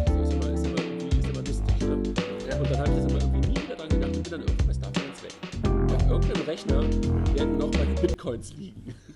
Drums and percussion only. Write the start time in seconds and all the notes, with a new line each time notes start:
0.07 kick, closed hi-hat
0.31 closed hi-hat
0.42 closed hi-hat
0.64 snare, closed hi-hat
0.77 snare, closed hi-hat
1.00 closed hi-hat
1.11 kick, closed hi-hat
1.34 closed hi-hat
1.46 closed hi-hat
1.69 kick, closed hi-hat
1.80 closed hi-hat
2.05 closed hi-hat
2.16 snare, closed hi-hat
2.40 closed hi-hat
2.51 closed hi-hat
2.74 closed hi-hat
2.86 kick, closed hi-hat
3.09 closed hi-hat
3.20 closed hi-hat
3.43 kick, closed hi-hat
3.56 snare, closed hi-hat
3.79 closed hi-hat
3.90 kick, closed hi-hat
4.14 closed hi-hat
4.25 closed hi-hat
4.48 kick, closed hi-hat
4.59 kick, closed hi-hat
4.84 closed hi-hat
4.94 snare, closed hi-hat
5.18 closed hi-hat
5.30 closed hi-hat
5.52 closed hi-hat
5.65 kick, closed hi-hat
5.89 closed hi-hat
5.99 kick, closed hi-hat
6.22 snare, closed hi-hat
6.35 snare, closed hi-hat
6.58 closed hi-hat
6.69 kick, closed hi-hat
6.92 closed hi-hat
7.03 closed hi-hat
7.26 kick, closed hi-hat
7.38 closed hi-hat
7.61 closed hi-hat
7.73 snare, closed hi-hat
7.97 closed hi-hat
8.09 closed hi-hat